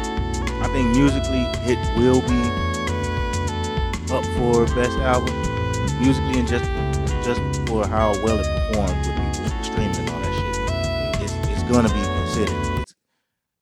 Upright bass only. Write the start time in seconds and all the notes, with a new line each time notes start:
0.17 B1
0.63 F#1
1.07 B1
1.53 B1
1.97 E2
2.57 E2
3.03 B1
3.47 E2
3.94 E2
4.37 D2
4.97 D2
5.43 A1
5.87 D2
6.33 D2
6.77 C#2
7.37 C#2
7.83 G#1
8.27 C#2
8.73 C#2
9.17 C#2
9.77 B1
10.23 F#1
10.67 B1
11.14 B1
11.57 E2
12.17 E2
12.63 B1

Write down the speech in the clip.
I think musically it will be up for best album, musically and just just for how well it performed with people with streaming and all that shit. Mhm. It's it's gonna be considered. It's